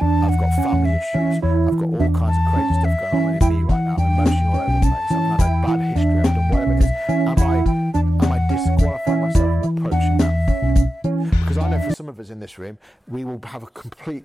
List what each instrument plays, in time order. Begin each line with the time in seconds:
0.01 fingered electric bass E2, tine electric piano D4, flute A5
0.29 flute F#5
0.58 tine electric piano C#4
0.72 fingered electric bass E2
0.85 flute E5
1.14 fingered electric bass E3, tine electric piano C#4
1.42 fingered electric bass E2, tine electric piano E4, flute C#5
1.72 fingered electric bass E3
1.99 fingered electric bass E2, tine electric piano D4, flute E5
2.28 flute A5
2.56 tine electric piano C#4
2.70 fingered electric bass E2
2.85 flute E5
3.12 fingered electric bass E3, tine electric piano C#4
3.41 fingered electric bass E2, tine electric piano E4, flute G5, kick, closed hi-hat, shaker
3.69 fingered electric bass E3, flute F#5, kick, snare, closed hi-hat
3.97 fingered electric bass E2, tine electric piano D4, flute G5, closed hi-hat, shaker
4.26 flute G5, snare, closed hi-hat, shaker
4.54 tine electric piano C#4, closed hi-hat
4.68 fingered electric bass B1
4.82 flute A5, kick, closed hi-hat, shaker
5.10 fingered electric bass E3, tine electric piano C#4, closed hi-hat, shaker
5.39 fingered electric bass E2, tine electric piano E4, flute G5, kick, closed hi-hat, shaker
5.67 fingered electric bass E3, flute F#5, closed hi-hat
5.95 fingered electric bass E2, tine electric piano D4, flute E5, snare, closed hi-hat, shaker
6.24 flute G5, snare, closed hi-hat, shaker
6.52 tine electric piano C#4, flute E5, kick, closed hi-hat
6.67 fingered electric bass B1
6.81 flute E5, kick, snare, closed hi-hat, shaker
7.09 fingered electric bass E3, tine electric piano C#4, closed hi-hat, shaker
7.37 fingered electric bass E2, tine electric piano E4, flute F#5, kick, closed hi-hat, shaker
7.65 fingered electric bass E3, flute G5, kick, closed hi-hat
7.94 fingered electric bass E2, tine electric piano D4, flute A5, closed hi-hat, shaker
8.22 flute F#5, snare, closed hi-hat, shaker
8.50 tine electric piano C#4, closed hi-hat
8.65 fingered electric bass E2
8.78 flute E5, kick, closed hi-hat, shaker
9.07 fingered electric bass E3, tine electric piano C#4, closed hi-hat, shaker
9.35 fingered electric bass E2, tine electric piano E4, flute D5, kick, closed hi-hat, shaker
9.63 fingered electric bass E3, closed hi-hat, shaker
9.91 fingered electric bass E2, tine electric piano D4, flute F#5, snare, closed hi-hat
10.19 flute E5, snare, closed hi-hat, shaker
10.48 tine electric piano C#4, kick, closed hi-hat, shaker
10.62 fingered electric bass B1
10.76 kick, closed hi-hat, shaker
11.04 fingered electric bass E3, tine electric piano C#4, closed hi-hat
11.32 fingered electric bass E2, kick, crash
11.61 tine electric piano D4, flute F#5, closed hi-hat
11.76 flute E5
11.89 fingered electric bass E3, flute D5, closed hi-hat